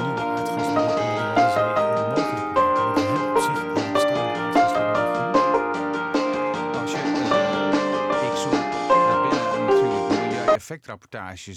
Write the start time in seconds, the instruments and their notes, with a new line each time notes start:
Already playing: picked electric bass A#1, steel-string acoustic guitar F3 A#3, clean electric guitar A#4
0.00 steel-string acoustic guitar D4 A#4, clean electric guitar G4
0.16 picked electric bass A#1, steel-string acoustic guitar F3 A#3 D4 A#4, clean electric guitar F4 A#4, kick, closed hi-hat
0.37 picked electric bass A#1, kick, closed hi-hat
0.46 steel-string acoustic guitar F3 A#3 D4 A#4
0.57 picked electric bass D2, clean electric guitar F4 A#4, snare
0.66 steel-string acoustic guitar F3 A#3 D4 A#4, snare
0.76 picked electric bass G1, upright piano D#5, glockenspiel D#6, snare
0.88 snare
0.96 picked electric bass G#1, steel-string acoustic guitar G#3 C4 D#4 G4, clean electric guitar D#4 G#4, kick, crash
1.16 steel-string acoustic guitar G#3 C4 D#4 G4, clean electric guitar G4 A#4, closed hi-hat
1.36 clean electric guitar G#4 C5, upright piano F5, glockenspiel F6, snare, closed hi-hat
1.45 steel-string acoustic guitar C4 D#4 G4
1.56 picked electric bass G#1, clean electric guitar G#4 C5, upright piano D#5, glockenspiel D#6, kick, closed hi-hat
1.75 picked electric bass G#1, steel-string acoustic guitar G#3 C4 D#4 G4, clean electric guitar G4 A#4, upright piano D#5, glockenspiel D#6, kick, closed hi-hat
1.96 picked electric bass G#1, steel-string acoustic guitar G#3 C4 D#4 G4, kick, closed hi-hat
2.16 picked electric bass C2, clean electric guitar D#4 G#4, snare, closed hi-hat
2.26 steel-string acoustic guitar C4 D#4 G4
2.36 picked electric bass F1, closed hi-hat
2.55 picked electric bass G1, steel-string acoustic guitar F3 A#3 D4 G4, clean electric guitar D4 G4, upright piano C5, glockenspiel C6, closed hi-hat
2.75 steel-string acoustic guitar F3 A#3 D4 G4, clean electric guitar G4 A#4, closed hi-hat
2.96 clean electric guitar G4 C5, snare, closed hi-hat
3.05 steel-string acoustic guitar F3 A#3 D4 G4
3.16 picked electric bass G1, clean electric guitar G#4 C5, kick, snare, closed hi-hat
3.34 picked electric bass G1, steel-string acoustic guitar F3 A#3 D4 G4, clean electric guitar G4 A#4, upright piano A#4, glockenspiel A#5, closed hi-hat
3.54 picked electric bass G1, steel-string acoustic guitar F3 A#3 D4 G4, kick, closed hi-hat
3.75 picked electric bass A#1, clean electric guitar D4 G4, snare, closed hi-hat
3.85 steel-string acoustic guitar F3 A#3 D4 G4
3.95 picked electric bass G#1, upright piano D5, glockenspiel D6, closed hi-hat
4.14 picked electric bass A#1, steel-string acoustic guitar F3 A#3 D4 A#4, clean electric guitar F4 G#4, kick, closed hi-hat
4.34 steel-string acoustic guitar F3 A#3 D4 A#4, clean electric guitar G4 A#4, closed hi-hat
4.55 clean electric guitar F4 C5, upright piano F5, glockenspiel F6, snare, closed hi-hat
4.64 steel-string acoustic guitar F3 A#3 D4 A#4
4.74 picked electric bass A#1, clean electric guitar G#4 C5, upright piano D#5, glockenspiel D#6, kick, closed hi-hat
4.93 picked electric bass A#1, steel-string acoustic guitar F3 A#3 D4 A#4, clean electric guitar F4 A#4, upright piano D5, glockenspiel D6, kick, closed hi-hat
5.14 picked electric bass A#1, steel-string acoustic guitar F3 A#3 D4 A#4, kick, closed hi-hat
5.34 picked electric bass D2, clean electric guitar F4 G#4, upright piano C5, glockenspiel C6, snare, closed hi-hat
5.43 steel-string acoustic guitar F3 A#3 D4 A#4
5.54 picked electric bass F1, upright piano A#4, glockenspiel A#5, closed hi-hat
5.73 picked electric bass G1, steel-string acoustic guitar F3 A#3 D4 A#4, clean electric guitar D4 G4, closed hi-hat
5.93 steel-string acoustic guitar F3 A#3 D4 A#4, clean electric guitar G4 A#4, closed hi-hat
6.14 clean electric guitar G4 C5, snare, closed hi-hat
6.23 steel-string acoustic guitar F3 A#3 D4 A#4
6.33 picked electric bass G1, clean electric guitar G#4 C5, kick, closed hi-hat
6.53 picked electric bass G1, steel-string acoustic guitar F3 A#3 D4 A#4, clean electric guitar G4 A#4, kick, closed hi-hat
6.73 picked electric bass G1, steel-string acoustic guitar F3 A#3 D4 A#4, kick, closed hi-hat
6.94 picked electric bass A#1, clean electric guitar D4 G4, snare
7.03 steel-string acoustic guitar F3 A#3 D4 A#4, snare
7.13 picked electric bass F1, snare
7.24 snare
7.31 picked electric bass G1, steel-string acoustic guitar G2 D3 G3 C4 D4 C5, clean electric guitar D4 G4, upright piano D5, glockenspiel D6, kick, crash
7.53 clean electric guitar G4 A#4, kick, hi-hat pedal, open hi-hat
7.73 clean electric guitar G4 C5, snare, clap, hi-hat pedal, open hi-hat
7.92 picked electric bass G1, steel-string acoustic guitar G3 C4 D4 C5, clean electric guitar G#4 C5, snare, hi-hat pedal, open hi-hat
8.10 picked electric bass G1, clean electric guitar G4 A#4, upright piano D5, glockenspiel D6, kick, hi-hat pedal, open hi-hat
8.31 picked electric bass G1, steel-string acoustic guitar G3 C4 D4 C5, kick, hi-hat pedal, open hi-hat
8.51 picked electric bass C2, steel-string acoustic guitar G3 C4 D4 C5, clean electric guitar F4 G#4, snare, clap, hi-hat pedal, open hi-hat
8.71 picked electric bass A#1, steel-string acoustic guitar F3 C4 D4 A#4, kick, hi-hat pedal, open hi-hat
8.90 steel-string acoustic guitar A#2 D3 F3 C4 D4 A#4, clean electric guitar F4 G#4, upright piano C5, glockenspiel C6, hi-hat pedal, open hi-hat
9.11 clean electric guitar G4 A#4, kick, hi-hat pedal, open hi-hat
9.31 clean electric guitar F4 C5, snare, clap, hi-hat pedal, open hi-hat
9.50 picked electric bass A#1, steel-string acoustic guitar F3 C4 D4 A#4, clean electric guitar G#4 C5, hi-hat pedal, open hi-hat
9.68 picked electric bass A#1, upright piano G4, clean electric guitar A#4, glockenspiel G5, kick, hi-hat pedal, open hi-hat
9.72 clean electric guitar F4
9.89 picked electric bass A#1, steel-string acoustic guitar F3 C4 D4 A#4, kick, hi-hat pedal, open hi-hat
10.10 picked electric bass A#1, steel-string acoustic guitar F3 C4 D4 A#4, clean electric guitar F4 G#4, snare, clap, hi-hat pedal, open hi-hat
10.30 picked electric bass G#1, steel-string acoustic guitar G#3 D#4 F4 C5, kick, hi-hat pedal, open hi-hat
10.48 steel-string acoustic guitar G#3 D#4 F4, clean electric guitar F4 G#4, upright piano D#5, glockenspiel D#6, hi-hat pedal, open hi-hat
10.52 steel-string acoustic guitar C5